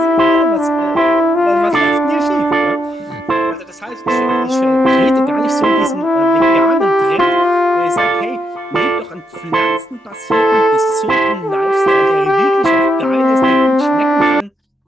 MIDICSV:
0, 0, Header, 1, 4, 480
1, 0, Start_track
1, 0, Key_signature, 0, "major"
1, 0, Tempo, 779221
1, 830, Time_signature, 4, 2, 24, 8
1, 8873, End_track
2, 0, Start_track
2, 0, Title_t, "Clean electric guitar"
2, 0, Program_c, 0, 27
2, 109, Note_on_c, 0, 64, 82
2, 115, Note_on_c, 0, 67, 84
2, 119, Note_on_c, 0, 72, 94
2, 247, Note_off_c, 0, 64, 0
2, 250, Note_off_c, 0, 67, 0
2, 252, Note_off_c, 0, 72, 0
2, 586, Note_on_c, 0, 64, 77
2, 592, Note_on_c, 0, 67, 88
2, 597, Note_on_c, 0, 72, 80
2, 725, Note_off_c, 0, 64, 0
2, 728, Note_off_c, 0, 67, 0
2, 731, Note_off_c, 0, 72, 0
2, 1067, Note_on_c, 0, 65, 93
2, 1072, Note_on_c, 0, 69, 103
2, 1077, Note_on_c, 0, 74, 108
2, 1205, Note_off_c, 0, 65, 0
2, 1208, Note_off_c, 0, 69, 0
2, 1210, Note_off_c, 0, 74, 0
2, 1545, Note_on_c, 0, 65, 78
2, 1551, Note_on_c, 0, 69, 88
2, 1556, Note_on_c, 0, 74, 88
2, 1685, Note_off_c, 0, 65, 0
2, 1687, Note_off_c, 0, 69, 0
2, 1690, Note_off_c, 0, 74, 0
2, 2024, Note_on_c, 0, 64, 82
2, 2029, Note_on_c, 0, 69, 82
2, 2033, Note_on_c, 0, 72, 86
2, 2156, Note_off_c, 0, 72, 0
2, 2163, Note_off_c, 0, 69, 0
2, 2164, Note_off_c, 0, 64, 0
2, 2502, Note_on_c, 0, 64, 76
2, 2507, Note_on_c, 0, 69, 81
2, 2512, Note_on_c, 0, 72, 93
2, 2636, Note_off_c, 0, 72, 0
2, 2640, Note_off_c, 0, 69, 0
2, 2643, Note_off_c, 0, 64, 0
2, 2643, Note_on_c, 0, 72, 61
2, 2648, Note_on_c, 0, 69, 59
2, 2653, Note_on_c, 0, 64, 53
2, 2723, Note_off_c, 0, 72, 0
2, 2725, Note_off_c, 0, 69, 0
2, 2727, Note_off_c, 0, 64, 0
2, 2986, Note_on_c, 0, 64, 89
2, 2990, Note_on_c, 0, 67, 87
2, 2994, Note_on_c, 0, 72, 94
2, 3125, Note_off_c, 0, 64, 0
2, 3127, Note_off_c, 0, 67, 0
2, 3129, Note_off_c, 0, 72, 0
2, 3463, Note_on_c, 0, 64, 88
2, 3469, Note_on_c, 0, 67, 94
2, 3472, Note_on_c, 0, 72, 95
2, 3603, Note_off_c, 0, 64, 0
2, 3606, Note_off_c, 0, 67, 0
2, 3608, Note_off_c, 0, 72, 0
2, 3944, Note_on_c, 0, 64, 81
2, 3950, Note_on_c, 0, 67, 96
2, 3954, Note_on_c, 0, 72, 100
2, 4084, Note_off_c, 0, 64, 0
2, 4087, Note_off_c, 0, 67, 0
2, 4089, Note_off_c, 0, 72, 0
2, 4425, Note_on_c, 0, 64, 83
2, 4431, Note_on_c, 0, 67, 84
2, 4434, Note_on_c, 0, 72, 95
2, 4565, Note_off_c, 0, 64, 0
2, 4568, Note_off_c, 0, 67, 0
2, 4569, Note_off_c, 0, 72, 0
2, 4904, Note_on_c, 0, 65, 91
2, 4910, Note_on_c, 0, 69, 102
2, 4914, Note_on_c, 0, 74, 92
2, 5045, Note_off_c, 0, 65, 0
2, 5047, Note_off_c, 0, 69, 0
2, 5049, Note_off_c, 0, 74, 0
2, 5385, Note_on_c, 0, 65, 88
2, 5390, Note_on_c, 0, 69, 98
2, 5394, Note_on_c, 0, 74, 93
2, 5525, Note_off_c, 0, 65, 0
2, 5528, Note_off_c, 0, 69, 0
2, 5530, Note_off_c, 0, 74, 0
2, 5865, Note_on_c, 0, 64, 82
2, 5871, Note_on_c, 0, 69, 97
2, 5876, Note_on_c, 0, 72, 97
2, 6005, Note_off_c, 0, 64, 0
2, 6008, Note_off_c, 0, 69, 0
2, 6011, Note_off_c, 0, 72, 0
2, 6346, Note_on_c, 0, 64, 90
2, 6351, Note_on_c, 0, 69, 85
2, 6356, Note_on_c, 0, 72, 86
2, 6480, Note_off_c, 0, 72, 0
2, 6485, Note_off_c, 0, 64, 0
2, 6485, Note_off_c, 0, 69, 0
2, 6487, Note_on_c, 0, 72, 61
2, 6492, Note_on_c, 0, 69, 65
2, 6497, Note_on_c, 0, 64, 61
2, 6565, Note_off_c, 0, 72, 0
2, 6568, Note_off_c, 0, 69, 0
2, 6570, Note_off_c, 0, 64, 0
2, 6826, Note_on_c, 0, 64, 94
2, 6832, Note_on_c, 0, 67, 90
2, 6837, Note_on_c, 0, 72, 107
2, 6966, Note_off_c, 0, 64, 0
2, 6968, Note_off_c, 0, 67, 0
2, 6971, Note_off_c, 0, 72, 0
2, 7307, Note_on_c, 0, 64, 84
2, 7312, Note_on_c, 0, 67, 87
2, 7316, Note_on_c, 0, 72, 94
2, 7446, Note_off_c, 0, 64, 0
2, 7449, Note_off_c, 0, 67, 0
2, 7451, Note_off_c, 0, 72, 0
2, 7785, Note_on_c, 0, 64, 86
2, 7790, Note_on_c, 0, 67, 98
2, 7795, Note_on_c, 0, 72, 97
2, 7925, Note_off_c, 0, 64, 0
2, 7927, Note_off_c, 0, 67, 0
2, 7930, Note_off_c, 0, 72, 0
2, 8267, Note_on_c, 0, 64, 93
2, 8272, Note_on_c, 0, 67, 78
2, 8277, Note_on_c, 0, 72, 93
2, 8406, Note_off_c, 0, 64, 0
2, 8408, Note_off_c, 0, 67, 0
2, 8411, Note_off_c, 0, 72, 0
2, 8747, Note_on_c, 0, 65, 94
2, 8752, Note_on_c, 0, 69, 101
2, 8757, Note_on_c, 0, 74, 101
2, 8873, Note_off_c, 0, 65, 0
2, 8873, Note_off_c, 0, 69, 0
2, 8873, Note_off_c, 0, 74, 0
2, 8873, End_track
3, 0, Start_track
3, 0, Title_t, "Trombone"
3, 0, Program_c, 1, 57
3, 0, Note_on_c, 1, 64, 110
3, 356, Note_on_c, 1, 62, 90
3, 365, Note_off_c, 1, 64, 0
3, 591, Note_off_c, 1, 62, 0
3, 595, Note_on_c, 1, 64, 100
3, 833, Note_on_c, 1, 65, 107
3, 842, Note_off_c, 1, 64, 0
3, 1074, Note_on_c, 1, 62, 86
3, 1083, Note_off_c, 1, 65, 0
3, 2032, Note_off_c, 1, 62, 0
3, 2518, Note_on_c, 1, 59, 84
3, 2760, Note_on_c, 1, 60, 103
3, 2770, Note_off_c, 1, 59, 0
3, 3241, Note_on_c, 1, 62, 95
3, 3251, Note_off_c, 1, 60, 0
3, 3494, Note_on_c, 1, 64, 78
3, 3503, Note_off_c, 1, 62, 0
3, 3558, Note_on_c, 1, 62, 83
3, 3567, Note_off_c, 1, 64, 0
3, 3620, Note_on_c, 1, 60, 75
3, 3630, Note_off_c, 1, 62, 0
3, 3665, Note_on_c, 1, 62, 77
3, 3674, Note_off_c, 1, 60, 0
3, 3715, Note_on_c, 1, 64, 111
3, 3724, Note_off_c, 1, 62, 0
3, 4187, Note_off_c, 1, 64, 0
3, 4191, Note_on_c, 1, 67, 106
3, 4414, Note_off_c, 1, 67, 0
3, 4429, Note_on_c, 1, 65, 109
3, 5365, Note_off_c, 1, 65, 0
3, 6355, Note_on_c, 1, 69, 123
3, 6808, Note_off_c, 1, 69, 0
3, 7040, Note_on_c, 1, 69, 78
3, 7073, Note_on_c, 1, 67, 122
3, 7083, Note_off_c, 1, 69, 0
3, 7549, Note_off_c, 1, 67, 0
3, 7552, Note_on_c, 1, 67, 122
3, 7775, Note_off_c, 1, 67, 0
3, 7789, Note_on_c, 1, 64, 99
3, 8013, Note_off_c, 1, 64, 0
3, 8024, Note_on_c, 1, 60, 108
3, 8506, Note_on_c, 1, 62, 117
3, 8515, Note_off_c, 1, 60, 0
3, 8873, Note_off_c, 1, 62, 0
3, 8873, End_track
4, 0, Start_track
4, 0, Title_t, "Muted clean electric guitar strokes"
4, 2163, Note_on_c, 9, 29, 41
4, 2225, Note_off_c, 9, 29, 0
4, 5767, Note_on_c, 9, 29, 48
4, 5829, Note_off_c, 9, 29, 0
4, 8873, End_track
0, 0, End_of_file